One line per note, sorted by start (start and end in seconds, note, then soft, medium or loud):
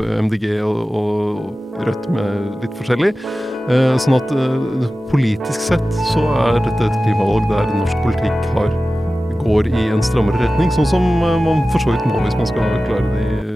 1.34 1.72 A3 medium
1.34 1.73 C#4 medium
1.34 1.73 E4 medium
1.34 1.74 G#4 medium
1.34 1.74 B4 medium
1.73 3.20 A3 medium
1.73 3.21 C#4 medium
1.77 3.22 E4 medium
1.77 3.23 G#4 medium
1.81 3.24 B4 medium
3.24 3.48 A3 medium
3.24 3.49 C#4 medium
3.24 3.49 E4 medium
3.24 3.50 G#4 medium
3.24 3.50 B4 medium
3.50 3.88 A3 medium
3.50 3.89 D4 medium
3.50 3.90 E4 medium
3.50 3.90 F#4 medium
3.50 3.91 B4 medium
3.90 5.37 A3 medium
3.90 5.38 D4 medium
3.90 5.39 E4 medium
3.96 5.40 F#4 medium
3.96 5.41 B4 medium
5.40 5.65 A3 medium
5.40 5.65 D4 medium
5.40 5.66 E4 medium
5.40 5.66 F#4 medium
5.44 5.67 B4 medium
5.67 6.01 A1 medium
5.67 6.05 A3 medium
5.67 6.06 C#4 medium
5.67 6.06 E4 medium
5.67 6.07 G#4 medium
5.71 6.07 B4 medium
5.98 6.53 A5 loud
6.06 6.42 A1 medium
6.06 7.53 A3 medium
6.06 7.54 C#4 medium
6.06 7.55 E4 medium
6.12 7.56 G#3 medium
6.12 7.57 B4 medium
6.50 6.91 A1 medium
6.50 7.61 G#5 loud
6.91 7.23 A2 medium
7.31 7.63 A1 medium
7.56 7.81 A3 medium
7.56 7.81 C#4 medium
7.56 7.82 E4 medium
7.56 7.82 G#4 medium
7.56 7.83 B4 medium
7.56 7.86 A5 loud
7.83 8.17 E1 medium
7.83 8.21 A3 medium
7.83 8.22 D4 medium
7.83 8.22 E4 medium
7.83 8.23 F#4 medium
7.83 8.23 B4 medium
7.87 8.16 F#5 loud
8.15 8.67 E5 medium
8.22 8.58 E1 medium
8.22 9.69 A3 medium
8.22 9.70 D4 medium
8.22 9.71 E4 medium
8.28 9.72 F#4 medium
8.28 9.73 B4 loud
8.66 9.07 E1 loud
9.07 9.39 E2 medium
9.47 9.80 E1 medium
9.72 9.97 A3 medium
9.72 9.97 D4 medium
9.72 9.98 E4 medium
9.72 9.98 F#4 medium
9.72 9.99 B4 medium
9.99 10.34 B1 medium
9.99 10.37 A3 medium
9.99 10.38 C#4 medium
9.99 10.39 D#4 medium
9.99 10.39 F#4 medium
9.99 10.40 B4 medium
10.30 10.86 A5 loud
10.38 10.74 B1 medium
10.38 11.85 A3 medium
10.38 11.86 C#4 medium
10.38 11.87 D#4 medium
10.44 11.88 F#4 medium
10.44 11.89 B4 loud
10.82 11.23 B1 loud
10.82 11.93 G#5 loud
11.23 11.55 F#1 medium
11.63 11.96 B1 medium
11.88 12.13 A3 medium
11.88 12.14 C#4 medium
11.88 12.14 D#4 medium
11.88 12.15 F#4 medium
11.88 12.15 B4 loud
11.88 12.20 A5 loud
12.15 12.50 B1 medium
12.15 12.53 A3 medium
12.15 12.54 C#4 medium
12.15 12.55 D#4 medium
12.15 12.55 F#4 medium
12.15 12.56 B4 medium
12.15 12.40 F#5 medium
12.39 12.47 E5 medium
12.45 12.99 D#5 medium
12.54 13.42 A3 medium
12.54 13.42 C#4 medium
12.58 12.91 B1 medium
12.58 13.42 D#4 medium
12.58 13.42 F#4 medium
12.58 13.42 B4 loud
12.98 13.39 B1 medium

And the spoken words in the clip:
du MDG og, og Rødt med litt forskjellig. Eh, sånn at politisk sett så er dette et klimavalg der norsk politikk har går i en strammere retning, sånn som man for så vidt må hvis man skal klare de,